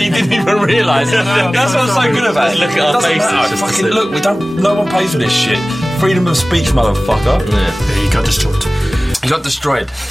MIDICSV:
0, 0, Header, 1, 6, 480
1, 0, Start_track
1, 0, Tempo, 566038
1, 1813, Time_signature, 4, 2, 24, 8
1, 7751, End_track
2, 0, Start_track
2, 0, Title_t, "Trumpet"
2, 0, Program_c, 0, 56
2, 276, Note_on_c, 0, 67, 78
2, 479, Note_off_c, 0, 67, 0
2, 618, Note_on_c, 0, 69, 71
2, 820, Note_off_c, 0, 69, 0
2, 857, Note_on_c, 0, 71, 88
2, 974, Note_off_c, 0, 71, 0
2, 1097, Note_on_c, 0, 69, 82
2, 1214, Note_off_c, 0, 69, 0
2, 1476, Note_on_c, 0, 71, 72
2, 1560, Note_off_c, 0, 71, 0
2, 1715, Note_on_c, 0, 69, 73
2, 1800, Note_off_c, 0, 69, 0
2, 2196, Note_on_c, 0, 67, 72
2, 2398, Note_off_c, 0, 67, 0
2, 2536, Note_on_c, 0, 66, 82
2, 2739, Note_off_c, 0, 66, 0
2, 2777, Note_on_c, 0, 67, 91
2, 3132, Note_off_c, 0, 67, 0
2, 3497, Note_on_c, 0, 66, 74
2, 3614, Note_off_c, 0, 66, 0
2, 4117, Note_on_c, 0, 64, 70
2, 4319, Note_off_c, 0, 64, 0
2, 4458, Note_on_c, 0, 66, 76
2, 4660, Note_off_c, 0, 66, 0
2, 4697, Note_on_c, 0, 69, 91
2, 4814, Note_off_c, 0, 69, 0
2, 4936, Note_on_c, 0, 69, 74
2, 5053, Note_off_c, 0, 69, 0
2, 5417, Note_on_c, 0, 71, 78
2, 5534, Note_off_c, 0, 71, 0
2, 6035, Note_on_c, 0, 67, 87
2, 6238, Note_off_c, 0, 67, 0
2, 6376, Note_on_c, 0, 69, 81
2, 6579, Note_off_c, 0, 69, 0
2, 6618, Note_on_c, 0, 71, 94
2, 6972, Note_off_c, 0, 71, 0
2, 7336, Note_on_c, 0, 69, 74
2, 7453, Note_off_c, 0, 69, 0
2, 7751, End_track
3, 0, Start_track
3, 0, Title_t, "Balafon"
3, 0, Program_c, 1, 12
3, 1818, Note_on_c, 1, 69, 84
3, 1825, Note_on_c, 1, 66, 65
3, 1926, Note_off_c, 1, 69, 0
3, 1931, Note_off_c, 1, 66, 0
3, 2057, Note_on_c, 1, 71, 74
3, 2064, Note_on_c, 1, 67, 58
3, 2166, Note_off_c, 1, 71, 0
3, 2170, Note_off_c, 1, 67, 0
3, 2196, Note_on_c, 1, 67, 65
3, 2203, Note_on_c, 1, 64, 51
3, 2275, Note_off_c, 1, 67, 0
3, 2279, Note_off_c, 1, 64, 0
3, 2436, Note_on_c, 1, 69, 80
3, 2443, Note_on_c, 1, 66, 65
3, 2515, Note_off_c, 1, 69, 0
3, 2519, Note_off_c, 1, 66, 0
3, 2537, Note_on_c, 1, 71, 76
3, 2544, Note_on_c, 1, 67, 57
3, 2646, Note_off_c, 1, 71, 0
3, 2650, Note_off_c, 1, 67, 0
3, 2777, Note_on_c, 1, 67, 81
3, 2784, Note_on_c, 1, 62, 60
3, 2966, Note_off_c, 1, 67, 0
3, 2970, Note_off_c, 1, 62, 0
3, 3257, Note_on_c, 1, 69, 80
3, 3264, Note_on_c, 1, 66, 63
3, 3366, Note_off_c, 1, 69, 0
3, 3370, Note_off_c, 1, 66, 0
3, 3497, Note_on_c, 1, 69, 82
3, 3504, Note_on_c, 1, 66, 64
3, 3606, Note_off_c, 1, 69, 0
3, 3610, Note_off_c, 1, 66, 0
3, 3636, Note_on_c, 1, 67, 79
3, 3643, Note_on_c, 1, 64, 62
3, 3714, Note_off_c, 1, 67, 0
3, 3719, Note_off_c, 1, 64, 0
3, 3877, Note_on_c, 1, 71, 72
3, 3883, Note_on_c, 1, 67, 55
3, 3955, Note_off_c, 1, 71, 0
3, 3959, Note_off_c, 1, 67, 0
3, 3978, Note_on_c, 1, 67, 68
3, 3985, Note_on_c, 1, 64, 53
3, 4087, Note_off_c, 1, 67, 0
3, 4091, Note_off_c, 1, 64, 0
3, 4356, Note_on_c, 1, 69, 72
3, 4363, Note_on_c, 1, 66, 58
3, 4435, Note_off_c, 1, 69, 0
3, 4439, Note_off_c, 1, 66, 0
3, 4458, Note_on_c, 1, 71, 73
3, 4465, Note_on_c, 1, 66, 56
3, 4567, Note_off_c, 1, 71, 0
3, 4571, Note_off_c, 1, 66, 0
3, 4937, Note_on_c, 1, 74, 76
3, 4944, Note_on_c, 1, 71, 60
3, 5046, Note_off_c, 1, 74, 0
3, 5051, Note_off_c, 1, 71, 0
3, 5317, Note_on_c, 1, 71, 67
3, 5324, Note_on_c, 1, 67, 52
3, 5395, Note_off_c, 1, 71, 0
3, 5399, Note_off_c, 1, 67, 0
3, 5557, Note_on_c, 1, 74, 69
3, 5563, Note_on_c, 1, 71, 56
3, 5635, Note_off_c, 1, 74, 0
3, 5639, Note_off_c, 1, 71, 0
3, 5657, Note_on_c, 1, 69, 86
3, 5664, Note_on_c, 1, 66, 67
3, 5766, Note_off_c, 1, 69, 0
3, 5770, Note_off_c, 1, 66, 0
3, 5897, Note_on_c, 1, 71, 78
3, 5904, Note_on_c, 1, 67, 60
3, 6006, Note_off_c, 1, 71, 0
3, 6010, Note_off_c, 1, 67, 0
3, 6037, Note_on_c, 1, 67, 67
3, 6044, Note_on_c, 1, 64, 53
3, 6116, Note_off_c, 1, 67, 0
3, 6120, Note_off_c, 1, 64, 0
3, 6277, Note_on_c, 1, 69, 81
3, 6284, Note_on_c, 1, 66, 65
3, 6355, Note_off_c, 1, 69, 0
3, 6359, Note_off_c, 1, 66, 0
3, 6378, Note_on_c, 1, 71, 73
3, 6385, Note_on_c, 1, 67, 60
3, 6487, Note_off_c, 1, 71, 0
3, 6491, Note_off_c, 1, 67, 0
3, 6618, Note_on_c, 1, 67, 84
3, 6624, Note_on_c, 1, 62, 62
3, 6806, Note_off_c, 1, 67, 0
3, 6811, Note_off_c, 1, 62, 0
3, 7097, Note_on_c, 1, 69, 81
3, 7104, Note_on_c, 1, 66, 64
3, 7206, Note_off_c, 1, 69, 0
3, 7210, Note_off_c, 1, 66, 0
3, 7337, Note_on_c, 1, 69, 83
3, 7344, Note_on_c, 1, 66, 65
3, 7446, Note_off_c, 1, 69, 0
3, 7450, Note_off_c, 1, 66, 0
3, 7476, Note_on_c, 1, 67, 80
3, 7483, Note_on_c, 1, 64, 65
3, 7555, Note_off_c, 1, 67, 0
3, 7559, Note_off_c, 1, 64, 0
3, 7716, Note_on_c, 1, 71, 74
3, 7723, Note_on_c, 1, 67, 57
3, 7751, Note_off_c, 1, 67, 0
3, 7751, Note_off_c, 1, 71, 0
3, 7751, End_track
4, 0, Start_track
4, 0, Title_t, "Tine electric piano"
4, 0, Program_c, 2, 4
4, 0, Note_on_c, 2, 52, 72
4, 0, Note_on_c, 2, 59, 67
4, 0, Note_on_c, 2, 62, 66
4, 0, Note_on_c, 2, 67, 80
4, 32, Control_c, 2, 64, 127
4, 592, Note_on_c, 2, 47, 65
4, 596, Note_off_c, 2, 59, 0
4, 606, Note_on_c, 2, 59, 61
4, 608, Note_off_c, 2, 52, 0
4, 611, Note_off_c, 2, 62, 0
4, 619, Note_off_c, 2, 67, 0
4, 621, Note_on_c, 2, 62, 59
4, 624, Control_c, 2, 64, 0
4, 635, Note_on_c, 2, 69, 73
4, 777, Control_c, 2, 64, 127
4, 1779, Note_off_c, 2, 47, 0
4, 1786, Note_off_c, 2, 59, 0
4, 1793, Note_off_c, 2, 62, 0
4, 1793, Note_on_c, 2, 55, 60
4, 1800, Note_off_c, 2, 69, 0
4, 1806, Note_on_c, 2, 62, 54
4, 1820, Note_on_c, 2, 66, 53
4, 1824, Control_c, 2, 64, 0
4, 1835, Note_on_c, 2, 71, 67
4, 1947, Control_c, 2, 64, 127
4, 2979, Note_off_c, 2, 55, 0
4, 2986, Note_off_c, 2, 62, 0
4, 2993, Note_off_c, 2, 66, 0
4, 3000, Note_off_c, 2, 71, 0
4, 3003, Note_on_c, 2, 55, 48
4, 3011, Note_on_c, 2, 62, 44
4, 3017, Note_on_c, 2, 66, 45
4, 3024, Note_on_c, 2, 70, 42
4, 3080, Note_on_c, 2, 71, 53
4, 3083, Note_off_c, 2, 70, 0
4, 3723, Note_on_c, 2, 52, 72
4, 3727, Note_off_c, 2, 62, 0
4, 3728, Note_off_c, 2, 55, 0
4, 3731, Note_on_c, 2, 59, 66
4, 3735, Note_off_c, 2, 66, 0
4, 3737, Note_on_c, 2, 62, 67
4, 3745, Note_on_c, 2, 67, 77
4, 3746, Control_c, 2, 64, 0
4, 3767, Note_off_c, 2, 71, 0
4, 3913, Control_c, 2, 64, 127
4, 4432, Note_on_c, 2, 47, 64
4, 4436, Note_off_c, 2, 59, 0
4, 4446, Note_on_c, 2, 59, 58
4, 4448, Note_off_c, 2, 52, 0
4, 4450, Note_off_c, 2, 62, 0
4, 4459, Note_off_c, 2, 67, 0
4, 4460, Note_on_c, 2, 62, 59
4, 4466, Control_c, 2, 64, 0
4, 4474, Note_on_c, 2, 69, 76
4, 4607, Control_c, 2, 64, 127
4, 5619, Note_off_c, 2, 47, 0
4, 5626, Note_off_c, 2, 59, 0
4, 5632, Note_on_c, 2, 55, 73
4, 5633, Note_off_c, 2, 62, 0
4, 5640, Note_off_c, 2, 69, 0
4, 5646, Note_on_c, 2, 62, 69
4, 5660, Note_on_c, 2, 66, 69
4, 5666, Control_c, 2, 64, 0
4, 5674, Note_on_c, 2, 69, 62
4, 5728, Note_off_c, 2, 69, 0
4, 5730, Note_on_c, 2, 71, 82
4, 5815, Control_c, 2, 64, 127
4, 7529, Note_off_c, 2, 55, 0
4, 7536, Note_off_c, 2, 62, 0
4, 7543, Note_off_c, 2, 66, 0
4, 7562, Note_on_c, 2, 52, 72
4, 7569, Note_on_c, 2, 59, 66
4, 7576, Note_on_c, 2, 62, 67
4, 7578, Note_off_c, 2, 71, 0
4, 7584, Note_on_c, 2, 66, 65
4, 7585, Control_c, 2, 64, 0
4, 7638, Note_on_c, 2, 67, 81
4, 7642, Note_off_c, 2, 66, 0
4, 7721, Control_c, 2, 64, 127
4, 7751, Note_off_c, 2, 52, 0
4, 7751, Note_off_c, 2, 59, 0
4, 7751, Note_off_c, 2, 62, 0
4, 7751, Note_off_c, 2, 67, 0
4, 7751, End_track
5, 0, Start_track
5, 0, Title_t, "Fretless electric bass"
5, 0, Program_c, 3, 35
5, 5653, Note_on_c, 3, 31, 109
5, 5934, Note_off_c, 3, 31, 0
5, 6032, Note_on_c, 3, 30, 87
5, 6284, Note_off_c, 3, 30, 0
5, 6613, Note_on_c, 3, 30, 92
5, 6894, Note_off_c, 3, 30, 0
5, 6992, Note_on_c, 3, 31, 89
5, 7067, Note_off_c, 3, 31, 0
5, 7092, Note_on_c, 3, 31, 83
5, 7270, Note_off_c, 3, 31, 0
5, 7332, Note_on_c, 3, 30, 86
5, 7510, Note_off_c, 3, 30, 0
5, 7572, Note_on_c, 3, 28, 107
5, 7751, Note_off_c, 3, 28, 0
5, 7751, End_track
6, 0, Start_track
6, 0, Title_t, "Drums"
6, 1815, Note_on_c, 9, 67, 68
6, 1900, Note_off_c, 9, 67, 0
6, 2057, Note_on_c, 9, 67, 73
6, 2141, Note_off_c, 9, 67, 0
6, 2295, Note_on_c, 9, 67, 66
6, 2380, Note_off_c, 9, 67, 0
6, 2542, Note_on_c, 9, 67, 81
6, 2627, Note_off_c, 9, 67, 0
6, 2917, Note_on_c, 9, 67, 77
6, 3002, Note_off_c, 9, 67, 0
6, 3160, Note_on_c, 9, 67, 78
6, 3245, Note_off_c, 9, 67, 0
6, 3400, Note_on_c, 9, 67, 70
6, 3485, Note_off_c, 9, 67, 0
6, 3736, Note_on_c, 9, 67, 67
6, 3821, Note_off_c, 9, 67, 0
6, 3976, Note_on_c, 9, 67, 74
6, 4061, Note_off_c, 9, 67, 0
6, 4215, Note_on_c, 9, 67, 70
6, 4300, Note_off_c, 9, 67, 0
6, 4460, Note_on_c, 9, 67, 86
6, 4545, Note_off_c, 9, 67, 0
6, 4694, Note_on_c, 9, 48, 54
6, 4779, Note_off_c, 9, 48, 0
6, 4833, Note_on_c, 9, 48, 53
6, 4837, Note_on_c, 9, 67, 83
6, 4918, Note_off_c, 9, 48, 0
6, 4922, Note_off_c, 9, 67, 0
6, 4934, Note_on_c, 9, 47, 71
6, 5019, Note_off_c, 9, 47, 0
6, 5073, Note_on_c, 9, 47, 62
6, 5080, Note_on_c, 9, 67, 75
6, 5158, Note_off_c, 9, 47, 0
6, 5165, Note_off_c, 9, 67, 0
6, 5319, Note_on_c, 9, 67, 70
6, 5404, Note_off_c, 9, 67, 0
6, 5414, Note_on_c, 9, 43, 91
6, 5499, Note_off_c, 9, 43, 0
6, 5552, Note_on_c, 9, 43, 91
6, 5637, Note_off_c, 9, 43, 0
6, 5653, Note_on_c, 9, 36, 118
6, 5653, Note_on_c, 9, 37, 92
6, 5653, Note_on_c, 9, 82, 79
6, 5655, Note_on_c, 9, 67, 72
6, 5737, Note_off_c, 9, 37, 0
6, 5738, Note_off_c, 9, 36, 0
6, 5738, Note_off_c, 9, 82, 0
6, 5740, Note_off_c, 9, 67, 0
6, 5792, Note_on_c, 9, 82, 51
6, 5877, Note_off_c, 9, 82, 0
6, 5893, Note_on_c, 9, 82, 55
6, 5895, Note_on_c, 9, 67, 78
6, 5978, Note_off_c, 9, 82, 0
6, 5980, Note_off_c, 9, 67, 0
6, 6029, Note_on_c, 9, 82, 50
6, 6032, Note_on_c, 9, 37, 87
6, 6113, Note_off_c, 9, 82, 0
6, 6117, Note_off_c, 9, 37, 0
6, 6130, Note_on_c, 9, 82, 69
6, 6133, Note_on_c, 9, 36, 97
6, 6134, Note_on_c, 9, 67, 70
6, 6215, Note_off_c, 9, 82, 0
6, 6217, Note_off_c, 9, 36, 0
6, 6219, Note_off_c, 9, 67, 0
6, 6269, Note_on_c, 9, 82, 54
6, 6274, Note_on_c, 9, 37, 88
6, 6354, Note_off_c, 9, 82, 0
6, 6359, Note_off_c, 9, 37, 0
6, 6369, Note_on_c, 9, 82, 53
6, 6371, Note_on_c, 9, 36, 93
6, 6379, Note_on_c, 9, 67, 90
6, 6454, Note_off_c, 9, 82, 0
6, 6456, Note_off_c, 9, 36, 0
6, 6464, Note_off_c, 9, 67, 0
6, 6511, Note_on_c, 9, 37, 90
6, 6513, Note_on_c, 9, 82, 45
6, 6595, Note_off_c, 9, 37, 0
6, 6598, Note_off_c, 9, 82, 0
6, 6606, Note_on_c, 9, 82, 67
6, 6613, Note_on_c, 9, 36, 87
6, 6691, Note_off_c, 9, 82, 0
6, 6698, Note_off_c, 9, 36, 0
6, 6754, Note_on_c, 9, 82, 46
6, 6756, Note_on_c, 9, 67, 85
6, 6839, Note_off_c, 9, 82, 0
6, 6841, Note_off_c, 9, 67, 0
6, 6851, Note_on_c, 9, 36, 94
6, 6859, Note_on_c, 9, 82, 54
6, 6936, Note_off_c, 9, 36, 0
6, 6944, Note_off_c, 9, 82, 0
6, 6987, Note_on_c, 9, 37, 92
6, 6995, Note_on_c, 9, 82, 54
6, 7000, Note_on_c, 9, 67, 81
6, 7072, Note_off_c, 9, 37, 0
6, 7079, Note_off_c, 9, 82, 0
6, 7084, Note_off_c, 9, 67, 0
6, 7099, Note_on_c, 9, 82, 87
6, 7184, Note_off_c, 9, 82, 0
6, 7231, Note_on_c, 9, 82, 41
6, 7239, Note_on_c, 9, 67, 69
6, 7316, Note_off_c, 9, 82, 0
6, 7324, Note_off_c, 9, 67, 0
6, 7334, Note_on_c, 9, 82, 46
6, 7418, Note_off_c, 9, 82, 0
6, 7466, Note_on_c, 9, 82, 53
6, 7551, Note_off_c, 9, 82, 0
6, 7572, Note_on_c, 9, 36, 121
6, 7572, Note_on_c, 9, 37, 98
6, 7572, Note_on_c, 9, 82, 78
6, 7576, Note_on_c, 9, 67, 72
6, 7657, Note_off_c, 9, 36, 0
6, 7657, Note_off_c, 9, 37, 0
6, 7657, Note_off_c, 9, 82, 0
6, 7661, Note_off_c, 9, 67, 0
6, 7712, Note_on_c, 9, 82, 51
6, 7751, Note_off_c, 9, 82, 0
6, 7751, End_track
0, 0, End_of_file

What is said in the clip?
He didn't even realise. No, That's I'm what's so good about it. Look at it our doesn't faces matter. just Fucking look, we don't. No one pays for this shit. Freedom of speech, motherfucker. yeah. Yeah, he got destroyed. He got destroyed.